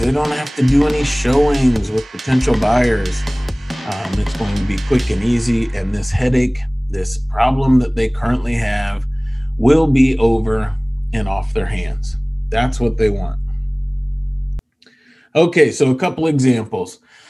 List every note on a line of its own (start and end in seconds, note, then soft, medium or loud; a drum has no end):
0.03 0.23 F#1 loud
0.03 kick loud
0.03 closed hi-hat medium
0.03 ride medium
0.25 snare medium
0.25 closed hi-hat medium
0.47 closed hi-hat medium
0.47 ride soft
0.68 1.34 G1 medium
0.68 closed hi-hat medium
0.81 cross-stick medium
0.90 snare loud
0.90 closed hi-hat medium
0.90 ride medium
1.11 closed hi-hat medium
1.33 1.45 E1 medium
1.33 closed hi-hat medium
1.33 ride soft
1.46 1.75 E1 medium
1.54 open hi-hat medium
1.76 1.96 F#1 loud
1.76 kick loud
1.76 closed hi-hat medium
1.76 ride medium
1.98 closed hi-hat medium
2.19 closed hi-hat medium
2.19 ride medium
2.32 cross-stick medium
2.41 3.47 G1 medium
2.41 closed hi-hat medium
2.54 cross-stick medium
2.62 snare loud
2.62 closed hi-hat medium
2.62 ride medium
2.84 closed hi-hat medium
3.06 closed hi-hat medium
3.06 ride soft
3.27 cross-stick medium
3.27 open hi-hat medium
3.49 3.69 F#1 loud
3.49 kick loud
3.49 closed hi-hat medium
3.49 ride medium
3.70 snare medium
3.70 closed hi-hat medium
3.92 closed hi-hat medium
3.92 ride soft
4.05 cross-stick medium
4.13 5.01 G1 medium
4.13 kick medium
4.13 closed hi-hat medium
4.26 cross-stick medium
4.35 snare loud
4.35 closed hi-hat medium
4.35 ride medium
4.56 closed hi-hat medium
4.78 closed hi-hat medium
4.78 ride soft
4.99 5.14 B1 loud
4.99 open hi-hat loud
5.13 5.20 G1 medium
5.21 12.10 F#1 medium
12.12 14.59 F#1 medium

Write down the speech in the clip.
They don't have to do any showings with potential buyers. Um, it's going to be quick and easy. And this headache, this problem that they currently have, will be over and off their hands. That's what they want. Okay, so a couple examples.